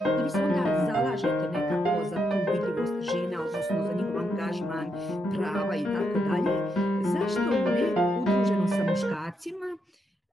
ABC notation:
X:1
M:6/8
L:1/16
Q:3/8=66
K:Eb
V:1 name="Grand piano"
c2 d2 e2 f2 c2 d2 | f2 e d c B A2 c2 B d | e8- e2 z2 | d6 c6 |
B2 d2 f2 e3 d c B |]
V:2 name="Grand piano" clef=bass
E,2 G, F, E, D, C,2 E,2 D, F, | A,2 G,2 A,2 B,6 | G, A, B, A, G, F, E, D, E, F, G, A, | G,2 B, A, G, F, E,2 G,2 F, A, |
B, C B, A, F,2 G,6 |]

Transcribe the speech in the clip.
i vi se onda zalažete nekako za tu vidljivost žena, odnosno za njihov angažman, prava i tako dalje. Zašto ne udruženo sa muškarcima?